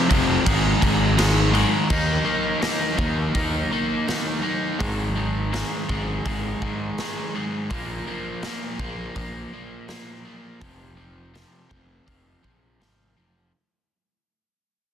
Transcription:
0.09 F1 F2 C3 F3, kick, crash
0.46 G#1 G#2 D#3 G#3, kick, crash
0.81 G#1 G#2 D#3 G#3, kick, crash
1.17 G#2 D#3 G#3, snare, crash
1.53 G#2 D#3 G#3, crash
1.90 D#2 D#3 A#3 D#4, kick, crash
2.24 D#3 A#3 D#4
2.61 D#3 A#3 D#4, snare, open hi-hat
2.97 D#2 D#3 A#3 D#4, kick
3.35 D#2 D#3 A#3 D#4, kick, open hi-hat
3.71 D#3 A#3 D#4
4.07 D#3 A#3 D#4, snare, open hi-hat
4.42 D#3 A#3 D#4
4.79 G#1 G#2 D#3 G#3, kick, open hi-hat
5.15 G#2 D#3 G#3
5.52 G#2 D#3 G#3, snare, open hi-hat
5.88 G#1 G#2 D#3 G#3, kick
6.25 G#1 G#2 D#3 G#3, kick, open hi-hat
6.62 G#2 D#3 G#3, kick
6.98 G#2 D#3 G#3, snare, open hi-hat
7.35 G#2 D#3 G#3
7.70 A#1 A#2 F3 A#3, kick, open hi-hat
8.07 A#2 F3 A#3
8.43 A#2 F3 A#3, snare, open hi-hat
8.79 A#1 A#2 F3 A#3, kick
9.15 A#1 A#2 F3 A#3, kick, open hi-hat
9.53 A#2 F3 A#3
9.88 A#2 F3 A#3, snare, open hi-hat
10.25 A#2 F3 A#3
10.61 F1 F2 C3 F3, kick, open hi-hat
10.96 F2 C3 F3
11.34 F2 C3 F3, snare, open hi-hat
11.69 F1 F2 C3 F3, kick
12.06 F1 F2 C3 F3, kick, open hi-hat
12.43 A#1 F2 C3 F3, kick
12.80 G#1 F2 C3 F3, snare, open hi-hat
13.16 F1 F2 C3 F3

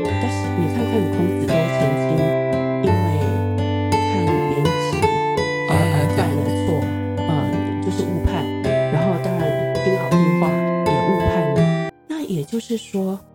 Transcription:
Already playing: D4
0.05 G2 G4
0.44 B3
0.79 D4
1.13 B3
1.48 C3 G3 C4 E4 G4
1.81 C4
2.18 E4
2.53 C4
2.86 G2 A4
3.21 B3
3.58 D4
3.92 A4
4.27 D3 F4
4.65 B4
4.92 G4
5.02 A4
5.37 B4
5.72 G2 D4
6.09 B3
6.45 D4
6.82 B3
7.17 D4
7.53 G3
7.91 B3
8.27 D4
8.64 C3 G3 C4 E4 G4
9.02 C4
9.40 E4
9.75 B4
10.11 F3 C5
10.46 E4
10.86 A4
11.20 E4
11.56 E3 G4

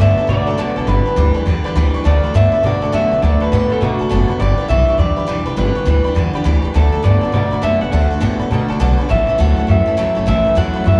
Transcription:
0.00 G2 D3 A3 B3 D4 F#4 A4 D5 E5 F#5 A5
0.17 D4 F#4 A4 D5 F#5 A5, muted upright bass stroke
0.27 B2 D3 A3 D4 F#4 A4 D5 F#5 B5
0.47 D4 F#4 A4 D5 F#5 A5, muted upright bass stroke
0.57 F#2 D3 A3 B3 D4 F#4 A4 D5 F#5 A5
0.76 B1 D4 F#4 A4 D5 F#5 A5
0.87 G1 G2 D3 G3 D4 G4 B4 D5 G5 B5
1.05 D4 G4 B4 D5 G5 A5
1.16 D2 G2 E3 G3 D4 G4 B4 D5 G5 D6
1.34 D4 G4 B4 D5 G5 B5, muted upright bass stroke
1.46 E2 G2 D3 G3 D4 G4 B4 D5 G5 B5
1.64 D4 G4 B4 D5 G5 B5, muted upright bass stroke
1.75 D2 G2 E3 G3 D4 G4 B4 D5 G5 B5
1.94 D4 G4 B4 D5 G5 C#6
2.04 D2 D3 A3 D4 F#4 A4 D5 F#5 A5
2.23 D4 F#4 A4 D5 F#5 B5, muted upright bass stroke
2.34 G2 D3 A3 B3 D4 F#4 A4 D5 E5 F#5 A5
2.52 D4 F#4 A4 D5 F#5 B5, muted upright bass stroke
2.63 B2 D3 A3 D4 F#4 A4 D5 F#5 A5
2.82 D4 F#4 A4 D5 F#5 A5, muted upright bass stroke
2.92 F#2 D3 A3 B3 D4 F#4 A4 D5 E5 F#5 A5
3.11 B1 D4 F#4 A4 D5 F#5 A5
3.22 D2 D3 A3 D4 F#4 A4 D5 F#5 A5
3.40 D4 F#4 A4 B4 D5 F#5 A5, muted upright bass stroke
3.52 A2 D3 A3 B3 D4 F#4 A4 D5 F#5 A5
3.70 D4 F#4 A4 D5 F#5 B5, muted upright bass stroke
3.81 B2 D3 A3 D4 F#4 A4 D5 F#5 A5
3.99 D4 F#4 A4 D5 F#5 A5, muted upright bass stroke
4.09 F#1 D3 A3 B3 D4 F#4 A4 D5 F#5 A5
4.28 D4 F#4 A4 D5 F#5 B5, muted upright bass stroke
4.39 G1 G2 D3 G3 D4 G4 B4 D5 G5 B5
4.58 D4 G4 B4 D5 G5 B5, muted upright bass stroke
4.68 B1 G2 E3 G3 D4 G4 B4 D5 E5 G5 C#6
4.87 D4 G4 B4 D5 G5 C#6
4.98 E2 G2 D3 G3 D4 G4 B4 D5 G5 B5
5.16 D4 G4 B4 D5 G5 B5, muted upright bass stroke
5.27 B1 G2 E3 G3 D4 G4 B4 D5 G5 B5
5.46 E1 D4 G4 B4 D5 G5 B5
5.56 G1 G2 D3 G3 D4 G4 B4 D5 G5 B5
5.75 D4 G4 B4 D5 G5 C#6, muted upright bass stroke
5.85 D2 G2 E3 G3 D4 G4 B4 D5 G5 B5
6.04 D4 G4 B4 D5 G5 B5, muted upright bass stroke
6.15 E2 G2 D3 G3 D4 G4 B4 D5 G5 B5
6.33 D4 G4 B4 D5 G5 B5, muted upright bass stroke
6.44 D2 G2 E3 G3 D4 G4 B4 D5 G5 B5
6.62 D4 G4 B4 D5 G5 B5, muted upright bass stroke
6.74 D2 D3 A3 D4 F#4 A4 D5 F#5 A5
6.92 D4 F#4 A4 D5 F#5 A5
7.03 G2 D3 A3 B3 D4 F#4 A4 D5 F#5 B5
7.21 D4 F#4 A4 D5 F#5 A5, muted upright bass stroke
7.32 B2 D3 A3 D4 F#4 A4 D5 F#5 B5
7.51 D4 F#4 A4 D5 F#5 B5, muted upright bass stroke
7.62 F#2 D3 A3 B3 D4 F#4 A4 D5 E5 F#5 A5
7.81 B1 D4 F#4 A4 D5 F#5 A5
7.91 D2 D3 A3 D4 F#4 A4 D5 F#5 A5
8.10 D4 F#4 A4 D5 F#5 A5, muted upright bass stroke
8.20 A2 D3 A3 B3 D4 F#4 A4 D5 F#5 A5
8.39 D4 F#4 A4 D5 F#5 B5, muted upright bass stroke
8.51 B2 D3 A3 D4 F#4 A4 D5 F#5 A5
8.68 D4 F#4 A4 D5 F#5 A5, muted upright bass stroke
8.79 B1 D3 A3 B3 D4 F#4 A4 D5 F#5 A5
8.98 D4 F#4 A4 D5 F#5 B5, muted upright bass stroke
9.09 A1 A2 E3 A3 C#4 E4 A4 C#5 E5 A5
9.27 A3 C#4 E4 A4 C#5 E5 A5, muted upright bass stroke
9.38 D2 A2 E3 F#3 A3 C#4 E4 A4 C#5 E5 F#5 A5
9.56 A3 C#4 E4 A4 C#5 E5 A5, muted upright bass stroke
9.67 F#2 A2 E3 A3 C#4 E4 A4 C#5 E5 G5
9.86 A3 C#4 E4 A4 C#5 E5 A5, muted upright bass stroke
9.97 C#2 A2 E3 F#3 A3 C#4 E4 A4 C#5 E5 A5
10.15 G1 A3 C#4 E4 A4 C#5 E5 A5
10.26 A1 A2 E3 A3 C#4 E4 A4 C#5 E5 A5
10.45 A3 C#4 E4 A4 C#5 E5 A5, muted upright bass stroke
10.55 E2 A2 E3 F#3 A3 C#4 E4 A4 C#5 E5 F#5 A5
10.73 A3 C#4 E4 A4 C#5 E5 B5, muted upright bass stroke
10.84 F#2 A2 E3 A3 C#4 E4 A4 C#5 E5 B5

